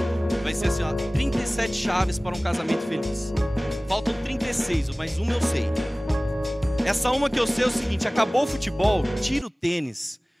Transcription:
0.00 0.28 D#2 loud
0.00 0.60 G#3 medium
0.00 0.61 F4 medium
0.00 0.61 A#4 medium
0.00 0.62 C#5 loud
0.14 shaker soft
0.30 0.62 G#1 loud
0.30 snare medium
0.30 closed hi-hat medium
0.30 triangle medium
0.30 shaker loud
0.48 shaker soft
0.61 2.64 G#3 medium
0.61 2.65 F4 medium
0.61 kick loud
0.61 closed hi-hat medium
0.61 shaker medium
0.65 1.64 G#1 loud
0.65 2.66 A#4 medium
0.65 2.67 C#5 medium
0.82 shaker soft
0.98 closed hi-hat medium
0.98 shaker medium
1.16 kick medium
1.16 triangle medium
1.16 shaker soft
1.32 snare loud
1.32 closed hi-hat medium
1.32 shaker medium
1.51 closed hi-hat soft
1.51 shaker soft
1.65 2.37 D#1 medium
1.65 closed hi-hat medium
1.65 shaker medium
1.84 snare soft
1.84 shaker soft
2.00 kick loud
2.00 closed hi-hat medium
2.00 shaker soft
2.19 shaker soft
2.34 2.51 D#2 medium
2.34 closed hi-hat medium
2.34 shaker loud
2.52 snare soft
2.52 shaker soft
2.68 3.33 G#3 medium
2.68 3.34 F4 medium
2.68 3.34 A#4 medium
2.68 3.35 C#5 loud
2.68 snare loud
2.68 closed hi-hat medium
2.68 shaker medium
2.86 shaker soft
3.02 3.34 G#1 loud
3.02 closed hi-hat medium
3.02 triangle medium
3.02 shaker loud
3.20 shaker soft
3.35 4.37 G#1 loud
3.35 5.37 D#4 medium
3.35 5.38 G#4 medium
3.35 kick loud
3.35 closed hi-hat medium
3.35 shaker medium
3.41 5.40 C#5 medium
3.56 snare soft
3.56 shaker soft
3.71 closed hi-hat medium
3.71 shaker loud
3.89 closed hi-hat soft
3.89 triangle medium
3.89 shaker soft
4.05 snare loud
4.05 closed hi-hat medium
4.05 shaker medium
4.23 shaker soft
4.40 5.11 D#1 medium
4.40 snare soft
4.40 closed hi-hat medium
4.40 shaker loud
4.57 snare soft
4.57 shaker soft
4.73 kick loud
4.73 closed hi-hat medium
4.73 shaker medium
4.92 closed hi-hat soft
4.92 shaker soft
5.07 5.74 D#2 loud
5.07 closed hi-hat medium
5.07 shaker medium
5.26 snare soft
5.26 shaker soft
5.41 6.06 D#4 medium
5.41 6.07 G#4 medium
5.41 6.07 C#5 loud
5.41 snare loud
5.41 closed hi-hat medium
5.41 shaker soft
5.60 shaker soft
5.75 6.07 G#1 loud
5.75 snare medium
5.75 closed hi-hat medium
5.75 triangle medium
5.75 shaker medium
5.94 shaker soft
6.08 7.09 G#1 loud
6.08 8.10 D#4 medium
6.08 8.11 G#4 medium
6.08 kick loud
6.08 closed hi-hat medium
6.08 shaker medium
6.14 8.13 C#5 loud
6.28 shaker soft
6.43 closed hi-hat medium
6.43 shaker medium
6.62 kick loud
6.62 triangle medium
6.62 shaker soft
6.78 snare loud
6.78 closed hi-hat medium
6.78 shaker medium
6.96 closed hi-hat soft
6.96 shaker soft
7.13 7.83 D#1 medium
7.13 closed hi-hat medium
7.13 shaker medium
7.31 snare soft
7.31 shaker soft
7.47 snare medium
7.47 closed hi-hat medium
7.47 shaker medium
7.56 snare medium
7.56 closed hi-hat medium
7.64 snare loud
7.64 closed hi-hat medium
7.64 shaker soft
7.74 snare medium
7.74 closed hi-hat medium
7.80 7.97 D#2 loud
7.80 closed hi-hat medium
7.80 shaker loud
7.98 snare soft
7.98 shaker soft
8.15 8.79 D#4 medium
8.15 8.80 G#4 medium
8.15 8.81 C#5 loud
8.15 snare loud
8.15 closed hi-hat medium
8.15 shaker medium
8.32 shaker soft
8.49 8.80 G#1 loud
8.49 closed hi-hat medium
8.49 triangle medium
8.49 shaker medium
8.68 shaker soft
8.81 9.42 G#1 loud
8.81 9.42 G#3 medium
8.81 9.42 F#4 medium
8.81 kick loud
8.81 closed hi-hat medium
8.81 shaker medium
8.88 9.42 B4 medium
9.02 snare soft
9.02 shaker soft
9.17 closed hi-hat medium
9.17 shaker loud
9.35 closed hi-hat soft
9.35 triangle medium
9.35 shaker soft

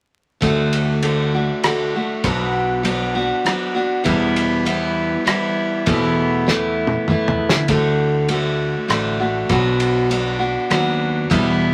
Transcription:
0.40 1.49 D2 medium
0.40 1.01 D3 medium
0.40 1.02 A3 medium
0.40 1.04 D4 medium
0.40 1.05 F#4 medium
0.40 kick medium
0.40 ride soft
0.73 ride soft
1.03 1.33 D3 medium
1.03 1.33 A3 medium
1.03 1.33 D4 medium
1.03 1.33 F#4 medium
1.03 ride medium
1.34 1.64 A3 soft
1.34 1.64 D4 soft
1.34 1.64 F#4 soft
1.64 1.94 D3 medium
1.64 1.94 A3 medium
1.64 1.94 D4 medium
1.64 1.93 F#4 medium
1.64 cross-stick medium
1.64 ride medium
1.95 2.25 A3 soft
1.95 2.23 D4 soft
1.95 2.24 F#4 soft
2.24 3.31 B1 medium
2.24 2.85 B2 medium
2.24 2.82 F#3 medium
2.24 2.84 B3 medium
2.24 2.83 D4 medium
2.24 2.84 F#4 medium
2.24 kick medium
2.24 ride medium
2.83 3.14 F#3 medium
2.83 3.15 B3 medium
2.83 3.14 D4 medium
2.83 3.14 F#4 medium
2.83 ride medium
3.15 3.44 B3 soft
3.15 3.45 D4 soft
3.15 3.45 F#4 soft
3.44 3.75 F#3 medium
3.44 3.76 B3 medium
3.44 3.75 D4 medium
3.44 3.73 F#4 medium
3.44 cross-stick medium
3.44 ride medium
3.75 4.04 B3 soft
3.75 4.05 D4 soft
3.75 4.04 F#4 medium
4.04 4.65 E2 medium
4.04 5.13 E2 loud
4.04 4.65 B2 medium
4.04 4.65 E3 medium
4.04 4.65 G3 medium
4.04 4.66 B3 medium
4.04 4.67 E4 medium
4.04 kick loud
4.04 ride medium
4.36 ride soft
4.65 5.24 E3 medium
4.65 5.25 G3 medium
4.65 5.25 B3 medium
4.65 5.25 E4 medium
4.65 ride medium
5.25 5.86 E3 medium
5.25 5.87 G3 medium
5.25 5.86 B3 medium
5.25 5.86 E4 medium
5.25 cross-stick medium
5.25 ride medium
5.86 6.47 E2 medium
5.86 6.93 E2 loud
5.86 6.48 B2 medium
5.86 6.45 E3 medium
5.86 6.47 A3 medium
5.86 6.47 B3 medium
5.86 6.48 E4 medium
5.86 kick medium
5.86 ride medium
6.47 7.07 E3 medium
6.47 7.08 A3 medium
6.47 7.09 B3 medium
6.47 7.09 E4 medium
6.47 snare medium
6.87 mid tom medium
7.08 7.68 E3 medium
7.08 7.68 A3 medium
7.08 7.69 B3 medium
7.08 7.69 E4 medium
7.08 mid tom medium
7.28 floor tom medium
7.38 7.52 E2 medium
7.49 7.67 D2 medium
7.49 snare medium
7.68 8.75 D2 loud
7.68 8.27 D3 medium
7.68 8.28 A3 medium
7.68 8.29 D4 medium
7.68 8.30 F#4 medium
7.68 kick loud
7.68 ride medium
8.28 8.87 D3 medium
8.28 8.87 A3 medium
8.28 8.88 D4 medium
8.28 8.89 F#4 medium
8.28 ride medium
8.88 9.42 A1 medium
8.88 9.19 D3 medium
8.88 9.19 A3 medium
8.88 9.20 D4 medium
8.88 9.18 F#4 medium
8.88 cross-stick medium
8.88 ride soft
9.20 9.51 A3 soft
9.20 9.49 D4 soft
9.20 9.50 F#4 soft
9.49 10.56 B1 loud
9.49 10.10 B2 medium
9.49 10.09 F#3 medium
9.49 10.10 B3 medium
9.49 10.10 D4 medium
9.49 10.11 F#4 medium
9.49 kick loud
9.49 ride medium
9.80 ride soft
10.10 10.40 F#3 medium
10.10 10.40 B3 medium
10.10 10.39 D4 medium
10.10 10.38 F#4 medium
10.10 ride medium
10.39 10.69 B3 soft
10.39 10.70 D4 soft
10.39 10.70 F#4 soft
10.70 11.23 D#2 medium
10.70 11.30 F#3 medium
10.70 11.30 B3 medium
10.70 11.31 D4 medium
10.70 11.31 F#4 medium
10.70 cross-stick medium
10.70 ride medium
11.30 11.73 E2 medium
11.30 11.73 E2 loud
11.30 11.73 B2 medium
11.30 11.73 E3 medium
11.30 11.73 G3 medium
11.30 11.73 B3 medium
11.30 11.73 E4 medium
11.30 kick loud
11.30 ride medium

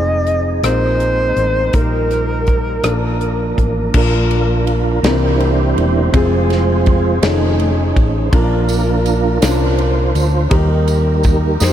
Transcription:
0.00 0.60 F1 medium
0.00 0.64 F3 soft
0.00 0.29 G#3 medium
0.00 0.29 C4 medium
0.00 0.61 C4 soft
0.00 0.30 D#4 medium
0.00 0.62 D#4 soft
0.00 0.30 F4 medium
0.00 0.64 G#4 medium
0.00 0.30 C5 medium
0.00 0.60 D#5 medium
0.27 closed hi-hat soft
0.63 1.33 A#1 medium
0.63 1.73 G#3 medium
0.63 1.40 G#3 medium
0.63 1.70 A#3 medium
0.63 1.73 C4 soft
0.63 1.40 C4 soft
0.63 1.73 D#4 soft
0.63 1.40 D#4 medium
0.63 1.41 F4 soft
0.63 1.72 A#4 medium
0.63 1.41 A#4 medium
0.63 1.77 C5 medium
0.63 cross-stick medium
0.63 closed hi-hat medium
1.00 closed hi-hat soft
1.36 1.71 A1 medium
1.36 closed hi-hat soft
1.73 2.80 A#1 medium
1.73 2.80 A#2 soft
1.73 2.84 G3 medium
1.73 2.82 A#3 soft
1.73 2.50 D#4 medium
1.73 2.84 D#4 soft
1.73 1.81 F4 soft
1.73 2.83 A#4 medium
1.73 3.58 A#4 medium
1.73 2.51 A#4 medium
1.73 kick medium
1.73 closed hi-hat medium
1.81 2.53 G4 medium
2.11 cross-stick soft
2.11 closed hi-hat soft
2.47 kick medium
2.47 closed hi-hat soft
2.83 3.53 A#1 medium
2.83 3.93 F3 medium
2.83 3.93 A#3 medium
2.83 3.90 A#3 medium
2.83 3.60 D4 medium
2.83 3.93 D4 medium
2.83 3.61 F4 medium
2.83 2.92 A4 medium
2.83 3.94 A#4 medium
2.83 cross-stick medium
2.83 closed hi-hat medium
2.93 3.64 A#4 medium
3.21 closed hi-hat soft
3.58 3.91 A1 medium
3.58 kick medium
3.58 closed hi-hat soft
3.94 5.00 A#1 loud
3.94 5.01 A#2 medium
3.94 5.00 F3 soft
3.94 5.00 A#3 soft
3.94 4.70 D4 medium
3.94 5.01 D4 medium
3.94 5.00 F4 medium
3.94 4.71 F4 medium
3.94 5.08 A#4 medium
3.94 4.71 A#4 medium
3.94 kick loud
3.94 crash medium
4.31 ride soft
4.67 ride soft
5.03 5.73 C2 loud
5.03 6.10 C3 medium
5.03 6.09 E3 medium
5.03 5.80 G3 medium
5.03 6.10 A#3 medium
5.03 5.80 A#3 medium
5.03 5.81 C4 medium
5.03 6.10 D4 medium
5.03 6.10 E4 medium
5.03 5.81 E4 medium
5.03 6.10 G4 medium
5.03 5.81 A#4 medium
5.03 6.12 C5 loud
5.03 snare loud
5.03 ride medium
5.40 ride soft
5.76 6.10 E1 medium
5.76 ride soft
6.11 7.19 F1 loud
6.11 7.18 F3 medium
6.11 7.18 G#3 soft
6.11 7.19 C4 medium
6.11 6.89 C4 medium
6.11 7.19 F4 medium
6.11 6.90 F4 medium
6.11 7.19 G#4 medium
6.11 7.26 C5 loud
6.11 kick loud
6.11 ride medium
6.16 6.90 G#4 medium
6.50 snare soft
6.50 ride soft
6.86 kick medium
6.86 ride soft
7.22 7.92 F1 loud
7.22 7.71 D#3 medium
7.22 7.98 A3 medium
7.22 7.71 A3 medium
7.22 8.29 C#4 medium
7.22 7.98 D#4 medium
7.22 8.29 D#4 medium
7.22 7.99 F4 medium
7.22 7.99 G#4 medium
7.22 8.02 G#4 medium
7.22 7.99 C#5 medium
7.22 snare loud
7.22 ride medium
7.59 ride soft
7.96 8.30 A1 medium
7.96 kick medium
7.96 ride soft
8.26 8.33 C5 medium
8.32 9.38 A#1 loud
8.32 9.38 A#2 medium
8.32 9.38 F3 medium
8.32 9.38 A#3 soft
8.32 9.08 D4 medium
8.32 9.39 D4 medium
8.32 9.39 F4 medium
8.32 9.09 F4 medium
8.32 9.46 A#4 loud
8.32 9.09 A#4 medium
8.32 kick loud
8.32 ride medium
8.69 ride soft
8.69 tambourine medium
9.06 ride soft
9.06 tambourine soft
9.41 10.11 C2 medium
9.41 9.48 C#4 medium
9.41 10.18 F4 medium
9.41 10.48 F4 medium
9.41 10.19 A#4 medium
9.41 10.56 C5 loud
9.41 snare loud
9.41 ride medium
9.41 tambourine medium
9.48 10.20 D4 medium
9.78 ride soft
10.15 10.48 D2 medium
10.15 ride soft
10.15 tambourine soft
10.50 11.56 D#2 loud
10.50 11.56 D#3 medium
10.50 11.57 G3 medium
10.50 11.57 A#3 soft
10.50 11.26 D#4 medium
10.50 11.57 D#4 medium
10.50 11.27 G4 medium
10.50 11.72 G4 medium
10.50 11.27 A#4 medium
10.50 11.72 A#4 medium
10.50 kick loud
10.50 ride medium
10.88 ride soft
10.88 tambourine soft
11.23 kick medium
11.23 ride soft
11.23 tambourine soft
11.60 11.72 F2 medium
11.60 11.72 D#4 medium
11.60 11.72 G4 medium
11.60 11.72 C5 medium
11.60 snare medium
11.60 tambourine medium

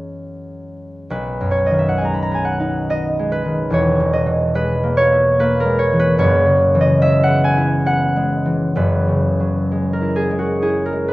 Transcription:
0.00 1.04 F#2 soft
0.00 1.07 E3 soft
0.00 1.92 G#3 soft
0.00 1.96 B3 soft
0.00 2.03 F#4 soft
0.00 2.03 G#4 medium
0.00 1.08 B4 medium
0.00 1.14 C#5 medium
0.00 1.14 E5 medium
0.00 0.61 G#5 medium
1.10 3.76 B1 medium
1.10 3.31 B4 medium
1.41 3.76 F#2 soft
1.51 1.78 C#5 medium
1.66 1.88 D#5 medium
1.71 3.44 D#3 soft
1.79 1.96 E5 medium
1.89 2.03 F#5 medium
1.98 3.18 G#3 soft
1.98 2.11 G#5 medium
2.05 2.20 A#5 medium
2.14 2.30 B5 medium
2.23 2.41 A#5 medium
2.31 2.88 B3 medium
2.31 2.53 G#5 medium
2.45 3.75 F#5 medium
2.60 6.22 D#4 soft
2.90 6.80 B3 medium
2.90 4.12 D#5 loud
3.19 4.54 G#3 soft
3.32 4.54 B4 medium
3.45 3.76 D#3 soft
3.70 6.22 E1 medium
3.70 6.22 E2 medium
3.70 4.43 C#5 medium
4.00 6.23 B2 medium
4.13 6.23 D#5 medium
4.26 5.92 E3 medium
4.55 5.64 G#3 medium
4.55 5.38 B4 medium
4.83 5.38 A#3 medium
4.97 5.66 C#5 loud
5.12 7.56 E4 medium
5.39 6.24 A#3 medium
5.39 5.98 B4 loud
5.60 5.94 A#4 medium
5.65 7.01 G#3 medium
5.79 6.13 C#5 loud
5.93 6.23 E3 medium
5.99 6.34 B4 loud
6.18 8.74 F#1 medium
6.18 8.75 F#2 medium
6.18 10.09 C#5 loud
6.46 8.83 C#3 medium
6.75 8.44 E3 medium
6.81 7.17 D#5 loud
7.02 8.15 G#3 medium
7.02 7.38 E5 loud
7.23 7.60 F#5 loud
7.28 7.85 B3 medium
7.44 11.12 G#5 loud
7.57 10.00 E4 medium
7.86 11.12 B3 medium
7.86 11.12 F#5 loud
8.16 9.70 G#3 medium
8.45 8.82 E3 soft
8.75 11.12 F#1 medium
8.75 11.12 F#2 medium
8.75 11.07 B4 medium
9.09 11.12 C#3 soft
9.40 11.12 F#3 soft
9.72 10.30 G#3 soft
9.93 10.32 A#4 medium
10.01 10.61 E4 soft
10.16 10.55 G#4 medium
10.31 10.91 G#3 soft
10.39 10.78 F#4 medium
10.62 11.12 E4 soft
10.62 11.02 G#4 medium
10.86 11.12 A#4 medium
10.93 11.12 G#3 soft
11.08 11.12 B4 medium

